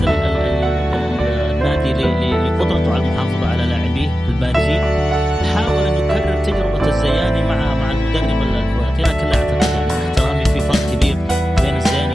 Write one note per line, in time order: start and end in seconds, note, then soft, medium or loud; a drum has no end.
0.00 0.10 G4 medium
0.07 0.47 D2 medium
0.07 2.02 D3 medium
0.07 0.45 F#3 soft
0.07 2.02 A3 medium
0.07 0.45 A3 soft
0.07 0.46 D4 medium
0.07 2.02 F#4 medium
0.07 0.35 A4 medium
0.07 0.33 E5 loud
0.35 0.43 F#4 medium
0.35 0.41 D5 medium
0.51 0.92 D2 medium
0.63 1.16 A4 medium
0.63 1.21 F#5 medium
0.92 1.18 E2 medium
1.19 1.72 D2 medium
1.19 1.59 F#4 medium
1.19 1.63 D5 medium
1.61 2.02 E4 medium
1.61 2.00 C5 medium
1.76 2.02 D2 medium
2.03 2.30 E2 medium
2.03 4.54 E3 medium
2.03 2.86 G3 medium
2.03 4.54 B3 medium
2.03 2.87 B3 soft
2.03 2.31 E4 medium
2.03 4.54 G4 medium
2.03 2.32 B4 medium
2.31 2.71 E2 medium
2.31 2.40 E4 medium
2.31 2.38 A4 medium
2.59 3.41 D4 medium
2.59 3.40 B4 medium
2.74 3.13 E2 medium
2.88 3.13 G3 soft
2.88 3.13 B3 soft
2.88 3.14 E4 soft
3.16 3.42 G2 medium
3.44 3.96 E2 medium
4.00 4.26 E2 medium
4.28 4.56 C2 medium
4.54 4.95 D2 medium
4.54 6.79 D3 medium
4.54 4.93 F#3 soft
4.54 4.94 A3 soft
4.54 10.98 A3 medium
4.54 4.94 D4 medium
4.54 4.83 A4 medium
4.54 4.84 E5 loud
4.54 6.78 F#5 medium
4.83 5.11 F#4 medium
4.83 5.13 D5 medium
4.98 5.37 D2 medium
5.11 5.65 A4 medium
5.11 5.70 F#5 medium
5.40 5.66 E2 medium
5.40 5.66 F#3 soft
5.40 5.66 A3 soft
5.40 5.66 D4 medium
5.67 6.20 D2 medium
5.67 6.08 F#4 medium
5.67 6.11 D5 medium
6.09 6.50 G4 medium
6.09 6.53 E5 medium
6.24 6.51 D2 medium
6.52 6.79 G1 medium
6.52 6.79 F#4 medium
6.52 6.78 D5 medium
6.80 7.20 A1 medium
6.80 9.03 C3 medium
6.80 8.19 E3 medium
6.80 8.20 A3 soft
6.80 8.20 C4 medium
6.80 9.03 E4 medium
6.80 7.07 A4 medium
6.80 7.09 D5 medium
7.08 7.89 E4 medium
7.08 7.89 C5 medium
7.23 7.62 A1 medium
7.65 7.91 A1 medium
7.93 8.45 A1 medium
8.21 8.46 E3 soft
8.21 8.46 A3 soft
8.21 8.47 C4 soft
8.49 8.77 F#1 medium
8.77 9.03 C2 medium
9.04 9.45 D2 medium
9.04 11.00 D3 medium
9.04 9.85 F#3 soft
9.04 9.85 A3 soft
9.04 9.86 D4 medium
9.04 11.00 F#4 medium
9.04 9.32 A4 medium
9.04 9.33 E5 medium
9.04 kick medium
9.04 closed hi-hat medium
9.32 9.60 F#4 medium
9.32 9.61 D5 medium
9.32 kick medium
9.32 closed hi-hat medium
9.47 9.89 D2 medium
9.60 10.14 A4 medium
9.60 10.18 F#5 loud
9.60 snare loud
9.60 closed hi-hat medium
9.89 10.16 E2 medium
9.89 closed hi-hat medium
10.17 10.70 D2 medium
10.17 10.57 A4 medium
10.17 10.60 E5 medium
10.17 kick medium
10.17 closed hi-hat medium
10.45 10.71 F#3 soft
10.45 10.71 A3 soft
10.45 10.71 D4 medium
10.45 kick medium
10.45 closed hi-hat medium
10.59 10.99 F#4 soft
10.59 10.98 D5 medium
10.59 closed hi-hat soft
10.73 10.99 D2 medium
10.73 snare loud
10.73 closed hi-hat medium
10.88 closed hi-hat soft
11.01 11.28 E2 medium
11.01 12.13 E3 medium
11.01 11.38 G3 soft
11.01 12.13 G3 medium
11.01 12.13 B3 medium
11.01 11.39 B3 soft
11.01 11.39 E4 medium
11.01 kick medium
11.01 closed hi-hat medium
11.29 11.69 E2 medium
11.29 11.56 B4 medium
11.29 11.58 F#5 loud
11.29 closed hi-hat medium
11.57 11.84 G4 medium
11.57 11.86 E5 medium
11.57 kick medium
11.57 closed hi-hat medium
11.72 12.11 E2 medium
11.85 12.13 B4 medium
11.85 12.13 G5 medium
11.85 snare loud
11.85 closed hi-hat medium